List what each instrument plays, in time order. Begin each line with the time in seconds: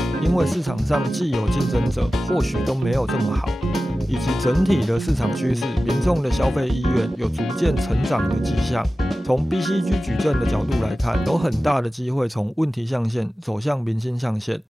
0.00 fingered electric bass A#1, clean electric guitar C#4 G#4 A#4, baritone saxophone F4
0.13 tonewheel organ C#3 F3 G#3 C4, closed hi-hat
0.25 muted clean electric guitar stroke, kick, closed hi-hat, tambourine
0.40 fingered electric bass F2, clean electric guitar G#3 C#4 G#4 C5, snare, closed hi-hat
0.52 muted clean electric guitar stroke, snare, tambourine
0.66 clean electric guitar F3, muted clean electric guitar stroke, muted fingered electric bass stroke, closed hi-hat
0.78 fingered electric bass C#2, muted clean electric guitar stroke, closed hi-hat, tambourine
0.93 tonewheel organ C#3 F3 G#3 C4, clean electric guitar G#3 C#4 G#4 A#4, closed hi-hat
1.05 clean electric guitar G#3, closed hi-hat, tambourine
1.21 muted clean electric guitar stroke
1.33 clean electric guitar C#4 G#4 A#4, muted fingered electric bass stroke, snare, closed hi-hat, tambourine
1.48 fingered electric bass A#1, clean electric guitar F3 C#4 G#4 C5, kick, snare, closed hi-hat
1.59 tonewheel organ C#3 F3 G#3 C4, clean electric guitar F3, muted clean electric guitar stroke, snare, tambourine
1.74 clean electric guitar C#4 G#4 A#4, muted clean electric guitar stroke, kick, closed hi-hat
1.86 fingered electric bass F1, open hi-hat, tambourine
2.01 fingered electric bass A1, clean electric guitar A#3, muted clean electric guitar stroke, kick, snare, closed hi-hat
2.13 fingered electric bass A#1, clean electric guitar A#3 C#4 G#4 A#4, baritone saxophone F4, kick, closed hi-hat, tambourine
2.28 tonewheel organ C#3 F3 G#3 A#3
2.40 muted clean electric guitar stroke, kick, closed hi-hat, tambourine
2.54 fingered electric bass C#2, clean electric guitar G#3 C#4 G#4 C5, snare, closed hi-hat
2.66 muted clean electric guitar stroke, snare, tambourine
2.82 clean electric guitar F3, muted fingered electric bass stroke, muted clean electric guitar stroke
2.93 fingered electric bass A#1, muted clean electric guitar stroke, closed hi-hat, tambourine
3.08 tonewheel organ C#3 F3 G#3 C4, clean electric guitar G#3 C#4 G#4 A#4, closed hi-hat
3.20 clean electric guitar G#3, closed hi-hat, tambourine
3.35 muted clean electric guitar stroke, kick, closed hi-hat
3.46 clean electric guitar C#4 G#4 A#4, muted fingered electric bass stroke, kick, snare, closed hi-hat
3.61 fingered electric bass G#1, clean electric guitar F3 C#4 G#4 C5, closed hi-hat
3.73 tonewheel organ C#3 F3 G#3 C4, clean electric guitar F3 C#4 G#4 A#4, snare, tambourine
3.88 fingered electric bass A#1, muted clean electric guitar stroke, closed hi-hat
4.00 fingered electric bass G#1, muted clean electric guitar stroke, open hi-hat, tambourine
4.14 fingered electric bass A1, clean electric guitar A#3 C#4 G#4 A#4, snare, closed hi-hat
4.26 fingered electric bass A#1, clean electric guitar A#3 C#4 G#4 A#4, baritone saxophone F4, closed hi-hat, tambourine
4.42 tonewheel organ C#3 F3 G#3 C4
4.53 muted clean electric guitar stroke, kick, closed hi-hat, tambourine
4.69 fingered electric bass F2, clean electric guitar G#3 C#4 G#4 C5, closed hi-hat
4.81 snare, tambourine
4.96 clean electric guitar F3, muted clean electric guitar stroke, muted fingered electric bass stroke, closed hi-hat
5.08 fingered electric bass C#2, muted clean electric guitar stroke, kick, open hi-hat, tambourine
5.23 tonewheel organ C#3 F3 G#3 C4, clean electric guitar G#3 C#4 G#4 A#4, closed hi-hat
5.34 clean electric guitar G#3, closed hi-hat, tambourine
5.50 fingered electric bass A#2, muted clean electric guitar stroke, closed hi-hat
5.62 clean electric guitar C#4 G#4 A#4, snare, closed hi-hat
5.76 fingered electric bass A#2, clean electric guitar A#3, muted clean electric guitar stroke, kick, snare, closed hi-hat
5.88 fingered electric bass A#2, tonewheel organ C#3 F3 G#3 C4, clean electric guitar G#3 C#4 G#4 A#4, snare, tambourine
6.03 fingered electric bass A#1, muted clean electric guitar stroke, kick, closed hi-hat
6.15 muted clean electric guitar stroke, open hi-hat, tambourine
6.30 fingered electric bass D2, clean electric guitar A#3 C#4 G#4 A#4, kick, snare, closed hi-hat
6.42 fingered electric bass D#2, clean electric guitar F#3 C#4 F4, kick, closed hi-hat
6.58 muted clean electric guitar stroke
6.69 clean electric guitar A#3, muted clean electric guitar stroke, kick, closed hi-hat
6.84 fingered electric bass F2, tonewheel organ F3 F#3 A#3 C#4, clean electric guitar F#3 C#4 F#4, kick
6.96 clean electric guitar A#3, muted clean electric guitar stroke, snare, closed hi-hat
7.11 muted clean electric guitar stroke, muted fingered electric bass stroke
7.23 fingered electric bass D#2, muted clean electric guitar stroke, closed hi-hat
7.38 clean electric guitar F#3 A#3 C#4 F4
7.49 tonewheel organ F3 F#3 A#3 C#4, muted clean electric guitar stroke, closed hi-hat
7.65 clean electric guitar G#3, muted clean electric guitar stroke, kick
7.77 clean electric guitar F#3 C#4 F4, muted fingered electric bass stroke, kick, snare, closed hi-hat
7.92 fingered electric bass C#2, clean electric guitar F#3 C#4 F#4, kick
8.04 clean electric guitar F#3 C#4 F4, snare, closed hi-hat
8.18 fingered electric bass D#2, tonewheel organ F3 F#3 A#3 C#4
8.30 fingered electric bass C#2, clean electric guitar A#3, muted clean electric guitar stroke, open hi-hat
8.45 fingered electric bass D2, clean electric guitar F#3 C#4 F4, snare
8.57 fingered electric bass D#2, clean electric guitar F#3 C#4 F4, kick, closed hi-hat
8.84 muted clean electric guitar stroke, kick, closed hi-hat
8.99 fingered electric bass F#2, tonewheel organ F3 F#3 A#3 C#4, clean electric guitar F#3 C#4 F#4, kick, snare
9.10 snare, closed hi-hat
9.26 muted fingered electric bass stroke, muted clean electric guitar stroke
9.38 fingered electric bass D#2, closed hi-hat
9.52 clean electric guitar F#3 C#4 F4
9.64 tonewheel organ F3 F#3 A#3 C#4, closed hi-hat
9.80 muted clean electric guitar stroke
9.92 clean electric guitar F#3 C#4 F4, muted fingered electric bass stroke, kick, snare, closed hi-hat
10.07 fingered electric bass C#2, clean electric guitar F#3 C#4 F#4, snare
10.19 clean electric guitar F#3 C#4 F4, snare, closed hi-hat
10.33 tonewheel organ F3 F#3 A#3 C#4, muted clean electric guitar stroke, kick
10.45 fingered electric bass G#1, clean electric guitar F#3 C#4 F4, kick, open hi-hat
10.61 fingered electric bass D2, muted clean electric guitar stroke, snare
10.71 fingered electric bass D#2, clean electric guitar F#3 C#4 F4, kick, closed hi-hat, tambourine
10.99 muted clean electric guitar stroke, kick, closed hi-hat, tambourine
11.13 fingered electric bass F2, tonewheel organ F3 F#3 A#3 C#4, clean electric guitar F#3 C#4 F#4, kick, snare
11.26 muted clean electric guitar stroke, snare, closed hi-hat, tambourine
11.41 muted clean electric guitar stroke, muted fingered electric bass stroke
11.52 fingered electric bass D#2, closed hi-hat, tambourine
11.67 clean electric guitar F#3 C#4 F4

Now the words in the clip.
因为市场上既有竞争者，或许都没有这么好，以及整体的市场趋势、民众的消费意愿有逐渐成长的迹象。从 BCG 矩阵的角度来看，有很大的机会从问题象限走向明星象限。